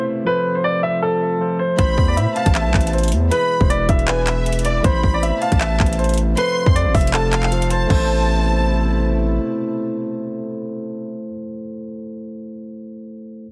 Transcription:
Already playing: brass ensemble B2 C3 A3 E4, tine electric piano A3 E4 B4 C5
0.25 tine electric piano F3 F4 A4 C5, brass ensemble F3 A3 F4, grand piano B4
0.55 grand piano C5
0.64 grand piano D5
0.83 grand piano E5
1.02 grand piano A4
1.40 tine electric piano F3 F4 A4 C5
1.59 grand piano C5
1.77 808-style bass A1, brass ensemble B2 C3 E4, tine electric piano A3 E4 B4 C5, grand piano C5, violin section B5, kick, closed hi-hat
1.98 808-style bass E2, kick
2.08 grand piano D5
2.17 808-style bass A2, grand piano E5, closed hi-hat
2.36 grand piano F5, violin section A5, closed hi-hat
2.46 808-style bass A1, kick, closed hi-hat
2.55 grand piano E5, clap, closed hi-hat
2.65 808-style bass B1
2.74 808-style bass A1, kick, clap, closed hi-hat
2.81 closed hi-hat
2.87 closed hi-hat
2.93 grand piano C5, closed hi-hat
2.98 closed hi-hat
3.03 closed hi-hat
3.08 closed hi-hat
3.12 808-style bass E2, closed hi-hat
3.30 brass ensemble B2 E3 G#3, tine electric piano E3 E4 G#4 B4, grand piano B4, violin section B5, closed hi-hat
3.61 808-style bass E1, grand piano C5, kick
3.70 grand piano D5, closed hi-hat
3.89 808-style bass E1, grand piano E5, kick, closed hi-hat
3.99 closed hi-hat
4.08 grand piano B4, violin section G#5, clap, closed hi-hat
4.27 violin section E5, clap, closed hi-hat
4.46 closed hi-hat
4.53 closed hi-hat
4.59 closed hi-hat
4.65 violin section D5, grand piano D5, closed hi-hat
4.83 808-style bass A1, brass ensemble B2 C3 A3, tine electric piano A3 E4 B4 C5, grand piano C5, violin section B5, kick, closed hi-hat
5.03 808-style bass A1, kick
5.14 grand piano D5
5.23 grand piano E5, closed hi-hat
5.42 grand piano F5, violin section A5, closed hi-hat
5.52 808-style bass A1, kick, closed hi-hat
5.61 grand piano E5, clap, closed hi-hat
5.80 808-style bass A1, kick, clap, closed hi-hat
5.86 closed hi-hat
5.93 closed hi-hat
5.99 grand piano C5, closed hi-hat
6.04 closed hi-hat
6.09 closed hi-hat
6.14 closed hi-hat
6.18 closed hi-hat
6.36 brass ensemble C3 F3 F4, tine electric piano F3 F4 A4 C5, grand piano B4, violin section C6, closed hi-hat
6.66 808-style bass F2, grand piano C5, kick
6.76 grand piano D5, closed hi-hat
6.86 808-style bass G#1
6.94 808-style bass F1, grand piano E5, kick, closed hi-hat, open hi-hat
7.01 closed hi-hat
7.07 closed hi-hat
7.14 grand piano A4, violin section A5, clap, closed hi-hat
7.33 violin section F5, clap, closed hi-hat
7.43 clap, closed hi-hat
7.51 tine electric piano F3 F4 A4 C5, closed hi-hat
7.62 closed hi-hat
7.70 grand piano C5, violin section A5, closed hi-hat
7.87 808-style bass A1, brass ensemble B2 C3 A3 E4, tine electric piano A3 E4, grand piano C5, violin section A5, kick, crash
7.91 tine electric piano A4 C5

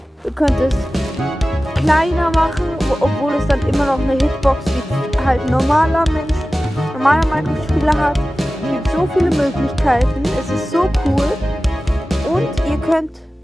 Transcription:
0.48 analog synth bass C#2, analog polysynth E4 G#4 C#5 D#5, kick
0.71 analog synth bass C#2, analog polysynth E4 G#4 C#5 D#5, kick
0.94 analog synth bass C#2, analog polysynth E4 G#4 C#5 D#5, snare
1.18 analog synth bass C#3, analog polysynth E4 G#4 C#5 F#5
1.41 analog polysynth E4 G#4 C#5 E5, kick
1.53 analog synth bass C#2
1.64 analog polysynth E4 G#4 C#5 D#5
1.76 analog synth bass C#3, mid tom
1.87 analog synth bass C#2, analog polysynth E4 G#4 C#5 D#5, snare
2.11 analog synth bass C#2, analog polysynth E4 G#4 C#5 D#5
2.34 analog synth bass G#1, analog polysynth D#4 G#4 C5 D#5, kick
2.57 analog synth bass G#1, analog polysynth D#4 G#4 C5 D#5, kick
2.81 analog synth bass G#1, analog polysynth D#4 G#4 C5 D#5, snare
3.04 analog synth bass G#2, analog polysynth D#4 G#4 C5 D#5
3.27 analog polysynth D#4 G#4 C5 D#5
3.39 analog synth bass G#1
3.50 analog polysynth D#4 G#4 C5 D#5, kick
3.62 analog synth bass G#2, mid tom
3.73 analog synth bass G#1, analog polysynth D#4 G#4 C5 D#5, snare
3.97 analog synth bass G#1, analog polysynth D#4 G#4 C5 D#5
4.20 analog synth bass C#2, analog polysynth E4 G#4 C#5 D#5, kick
4.43 analog synth bass C#2, analog polysynth E4 G#4 C#5 D#5, kick
4.67 analog synth bass C#2, analog polysynth E4 G#4 C#5 D#5, snare
4.90 analog synth bass C#3, analog polysynth E4 G#4 C#5 D#5
5.13 analog polysynth E4 G#4 C#5 D#5, kick
5.25 analog synth bass C#2
5.36 analog polysynth E4 G#4 C#5 F#5
5.48 analog synth bass C#3, mid tom
5.60 analog synth bass C#2, analog polysynth E4 G#4 C#5 D#5, snare
5.71 mid tom
5.83 analog synth bass C#2, analog polysynth E4 G#4 C#5 E5
6.06 analog synth bass D#2, analog polysynth D#4 F#4 A4 D#5, kick
6.29 analog synth bass D#2, analog polysynth D#4 F#4 A4 D#5, kick
6.53 analog synth bass D#2, analog polysynth D#4 F#4 A4 F#5, snare
6.64 mid tom
6.76 analog synth bass D#3, analog polysynth D#4 F#4 A4 D#5
6.99 analog polysynth D#4 F#4 A4 D#5
7.11 analog synth bass D#2
7.22 analog polysynth D#4 F#4 A4 C5, kick
7.34 analog synth bass D#3
7.46 analog synth bass D#2, analog polysynth D#4 F#4 A4 D#5, high tom
7.69 analog synth bass D#2, analog polysynth D#4 F#4 A4 D#5, mid tom
7.81 floor tom
7.92 analog synth bass C#2, analog polysynth E4 G#4 C#5 D#5, kick
8.15 analog synth bass C#2, analog polysynth E4 G#4 C#5 D#5, kick
8.39 analog synth bass C#2, analog polysynth E4 G#4 C#5 D#5, snare
8.62 analog synth bass C#3, analog polysynth E4 G#4 C#5 D#5
8.85 analog polysynth E4 G#4 C#5 D#5, kick
8.97 analog synth bass C#2
9.08 analog polysynth E4 G#4 C#5 F#5
9.20 analog synth bass C#3, mid tom
9.32 analog synth bass C#2, analog polysynth E4 G#4 C#5 D#5, snare
9.55 analog synth bass C#2, analog polysynth E4 G#4 C#5 D#5
9.78 analog synth bass G#1, analog polysynth D#4 G#4 C5 D#5, kick
10.01 analog synth bass G#1, analog polysynth D#4 G#4 C5 D#5, kick
10.25 analog synth bass G#1, analog polysynth D#4 G#4 C5 D#5, snare
10.48 analog synth bass G#2, analog polysynth D#4 G#4 C5 D#5
10.71 analog polysynth D#4 G#4 C5 D#5
10.83 analog synth bass G#1
10.94 analog polysynth D#4 G#4 C5 F#5, kick
11.06 analog synth bass G#2, mid tom
11.18 analog synth bass G#1, analog polysynth D#4 G#4 C5 D#5, snare
11.41 analog synth bass G#1, analog polysynth D#4 G#4 C5 D#5
11.64 analog synth bass C#2, analog polysynth E4 G#4 C#5 D#5, kick
11.87 analog synth bass C#2, analog polysynth E4 G#4 C#5 D#5, kick
12.11 analog synth bass C#2, analog polysynth E4 G#4 C#5 D#5, snare
12.34 analog synth bass C#3, analog polysynth E4 G#4 C#5 D#5
12.57 analog polysynth E4 G#4 C#5 D#5, kick
12.69 analog synth bass C#2
12.81 analog polysynth E4 G#4 C#5 D#5

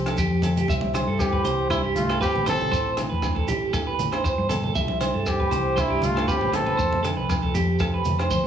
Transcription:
Already playing: fingered electric bass C2, nylon-string guitar F2 C3 F3 A3 C4, trumpet C4
0.06 clean electric guitar A4, cross-stick, closed hi-hat, low agogo, shekere
0.17 fingered electric bass F2, nylon-string guitar F3, clean electric guitar G4, kick, closed hi-hat, high conga, shekere
0.30 fingered electric bass F2
0.42 nylon-string guitar F4, clean electric guitar A4, closed hi-hat, high conga, low conga, low agogo, shekere
0.56 clean electric guitar G4, closed hi-hat, high conga, shekere
0.68 fingered electric bass C2, nylon-string guitar C3 G3 C4 E4, clean electric guitar E5, kick, shekere
0.81 low conga
0.94 nylon-string guitar G3, clean electric guitar C5, cross-stick, closed hi-hat, high conga, low agogo, shekere
1.07 fingered electric bass G2, clean electric guitar A4
1.19 nylon-string guitar E3 C4, alto saxophone C4, trumpet G4, kick, cross-stick, low agogo, shekere
1.33 clean electric guitar B4, kick
1.44 fingered electric bass C2, nylon-string guitar E4, clean electric guitar C5, closed hi-hat, low conga, shekere
1.70 nylon-string guitar G2, alto saxophone G3, trumpet E4, clean electric guitar C5, kick, cross-stick, low agogo, shekere
1.84 clean electric guitar G4
1.95 fingered electric bass C2, nylon-string guitar G3, alto saxophone A3, trumpet F4, closed hi-hat, high conga, shekere
2.09 clean electric guitar A4, cross-stick, low agogo
2.21 nylon-string guitar E3, alto saxophone C4, trumpet G4, clean electric guitar B4, kick, shekere
2.34 fingered electric bass A1, high conga
2.46 alto saxophone C4, nylon-string guitar C4, trumpet A4, clean electric guitar C5, cross-stick, closed hi-hat, high conga, low conga, low agogo, shekere
2.59 muted clean electric guitar stroke, high conga
2.71 fingered electric bass A1, nylon-string guitar A2 A3 C4 E4, clean electric guitar C5, kick, shekere
2.97 nylon-string guitar A3, cross-stick, closed hi-hat, high conga, low agogo, shekere
3.10 fingered electric bass E2, clean electric guitar B4
3.22 nylon-string guitar E3 C4, kick, cross-stick, low agogo, shekere
3.35 clean electric guitar A4, kick
3.48 fingered electric bass A1, nylon-string guitar E4, clean electric guitar G4, closed hi-hat, low conga, shekere
3.73 nylon-string guitar E2, clean electric guitar A4, kick, cross-stick, low agogo, shekere
3.87 clean electric guitar B4
3.99 fingered electric bass A1, nylon-string guitar A3, closed hi-hat, high conga, shekere
4.12 clean electric guitar C5, cross-stick, low agogo
4.23 nylon-string guitar A2, clean electric guitar C5, kick, shekere
4.38 fingered electric bass G2
4.49 nylon-string guitar B2, clean electric guitar A4, closed hi-hat, high conga, low conga, low agogo, shekere
4.63 clean electric guitar A4, high conga
4.75 fingered electric bass C2, nylon-string guitar C3 G3 C4 E4, clean electric guitar E5, kick, shekere
4.88 low conga
5.01 nylon-string guitar G3, clean electric guitar C5, cross-stick, closed hi-hat, high conga, low agogo, shekere
5.14 fingered electric bass G2, clean electric guitar A4
5.26 nylon-string guitar E3 C4, alto saxophone C4, trumpet G4, kick, cross-stick, low agogo, shekere
5.40 clean electric guitar B4, kick
5.51 fingered electric bass C2, nylon-string guitar E4, clean electric guitar C5, closed hi-hat, low conga, shekere
5.76 nylon-string guitar G2, alto saxophone G3, trumpet E4, clean electric guitar C5, kick, cross-stick, low agogo, shekere
5.90 clean electric guitar G4
6.02 fingered electric bass C2, nylon-string guitar G3, trumpet F4, closed hi-hat, high conga, shekere
6.06 alto saxophone A3
6.16 clean electric guitar A4, cross-stick, low agogo
6.28 nylon-string guitar D3, alto saxophone C4, trumpet G4, clean electric guitar B4, kick, shekere
6.41 fingered electric bass A1, high conga
6.52 nylon-string guitar E3, trumpet A4, muted clean electric guitar stroke, cross-stick, closed hi-hat, high conga, low conga, low agogo
6.56 alto saxophone C4
6.66 clean electric guitar B4, high conga
6.77 nylon-string guitar F2 A3 C4, fingered electric bass F2, clean electric guitar C5, muted nylon-string guitar stroke, kick, shekere
6.92 low conga
7.03 nylon-string guitar A3, clean electric guitar A4, cross-stick, closed hi-hat, high conga, low agogo, shekere
7.17 fingered electric bass C2, clean electric guitar B4
7.29 nylon-string guitar F3 C4, kick, cross-stick, low agogo, shekere
7.42 clean electric guitar A4, kick
7.54 fingered electric bass F2, nylon-string guitar F4, clean electric guitar G4, closed hi-hat, low conga, shekere
7.79 nylon-string guitar C3, clean electric guitar A4, kick, cross-stick, low agogo, shekere
7.94 clean electric guitar B4
8.05 fingered electric bass F2, nylon-string guitar A3, closed hi-hat, high conga, shekere
8.19 clean electric guitar C5, cross-stick, low agogo
8.31 nylon-string guitar F3, clean electric guitar C5, kick, high conga, shekere

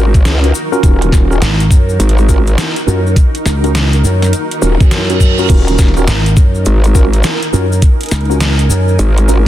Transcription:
Already playing: wobble bass G#1, ambient pad D#4 F#4 A#4
0.14 kick, closed hi-hat, cabasa
0.25 wobble bass C#2, snare, closed hi-hat, cabasa
0.43 tine electric piano C#4 F4 F#4 A#4, closed hi-hat, cabasa
0.55 cabasa
0.72 tine electric piano C#4 F4 F#4 A#4, cabasa
0.83 wobble bass D#1, kick, closed hi-hat, cabasa
1.02 closed hi-hat, cabasa
1.12 wobble bass D#1, kick, snare, cabasa
1.30 tine electric piano C#4 F4 F#4 A#4, cabasa
1.42 slap bass G#1, snare, closed hi-hat, cabasa
1.60 closed hi-hat, cabasa
1.71 slap bass F#2, kick, cabasa
1.89 cabasa
2.00 wobble bass G#1, closed hi-hat, cabasa
2.09 closed hi-hat
2.18 cabasa
2.29 tine electric piano C#4 F4 F#4 A#4, kick, cabasa
2.47 closed hi-hat, cabasa
2.58 snare, closed hi-hat, cabasa
2.76 closed hi-hat, cabasa
2.87 slap bass F#2, tine electric piano C#4 F4 F#4 A#4, cabasa
3.07 cabasa
3.16 kick, closed hi-hat, cabasa
3.35 closed hi-hat, cabasa
3.46 slap bass C#2, snare, cabasa
3.64 tine electric piano C#4 F4 F#4 A#4, closed hi-hat, cabasa
3.75 snare, closed hi-hat, cabasa
3.93 closed hi-hat, cabasa
4.04 slap bass F#2, cabasa
4.22 snare, closed hi-hat, cabasa
4.33 closed hi-hat, reverse cymbal, cabasa
4.51 closed hi-hat, cabasa
4.62 wobble bass D#1, tine electric piano C#4 F4 F#4 A#4, cabasa
4.80 slap bass F#2, kick, closed hi-hat, cabasa
4.91 snare, closed hi-hat, cabasa
5.10 tine electric piano C#4 F4 F#4 A#4, closed hi-hat, cabasa
5.20 kick, cabasa
5.38 tine electric piano C#4 F4 F#4 A#4, cabasa
5.49 wobble bass D#1, kick, closed hi-hat, crash, cabasa
5.67 closed hi-hat, cabasa
5.79 wobble bass D#1, kick, snare, cabasa
5.82 snare
5.85 snare
5.88 snare
5.94 tine electric piano C#4 F4 F#4 A#4, snare, cabasa
6.08 slap bass G#1, snare, closed hi-hat, cabasa
6.26 ambient pad G#5, closed hi-hat, cabasa
6.37 slap bass F#2, kick, cabasa
6.55 cabasa
6.65 wobble bass G#1, closed hi-hat, cabasa
6.84 closed hi-hat, cabasa
6.95 tine electric piano C#4 F4 F#4 A#4, kick, cabasa
7.13 closed hi-hat, cabasa
7.23 snare, closed hi-hat, cabasa
7.43 closed hi-hat, cabasa
7.53 slap bass F#2, tine electric piano C#4 F4 F#4 A#4, cabasa
7.72 cabasa
7.82 kick, closed hi-hat, cabasa
8.01 closed hi-hat, cabasa
8.03 closed hi-hat
8.06 closed hi-hat
8.09 slap bass C#2, snare, closed hi-hat, cabasa
8.16 closed hi-hat
8.21 closed hi-hat
8.25 closed hi-hat
8.30 tine electric piano C#4 F4 F#4 A#4, cabasa
8.40 snare, closed hi-hat, cabasa
8.59 closed hi-hat, cabasa
8.70 slap bass F#2, cabasa
8.88 cabasa
8.99 wobble bass G#1, closed hi-hat, cabasa
9.18 closed hi-hat, cabasa
9.28 tine electric piano C#4 F4 F#4 A#4, cabasa

